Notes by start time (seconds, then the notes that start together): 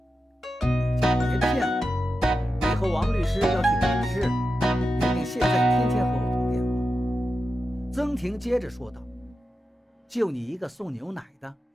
0.43 C#5
0.61 B1 B2 D#5
1.02 F#3 B3 D#4 F#4 D#5 B5
1.20 D#4 F#4 F#5
1.41 F#3 B3 D#4 F#4 D#5 G#5 B5
1.62 F#5
1.82 F#1 F#2 B5
2.21 A#1 A#2 B3 D#4 F#4 D#5 B5
2.61 G#1 G#2 B3 D#4 F#4 D#5 B5
2.84 C#5
3.02 F#1 F#2 D#5
3.23 E5
3.41 G#1 F#3 A#3 C#4 F#4 C#5 F#5
3.64 G#5
3.81 A#1 F#3 A#3 C#4 F#4 C#5 F#5
4.01 C#4 F#4 A#5
4.21 B1 B2 B5
4.61 F#3 B3 D#4 F#4 D#5 B5
4.81 D#4 F#4
5.01 F#3 B3 D#4 F#4 D#5 B5
5.21 D#4 F#4
5.40 B1 B2 F#3 B3 D#4 F#4 D#5 F#5 B5
5.46 F#4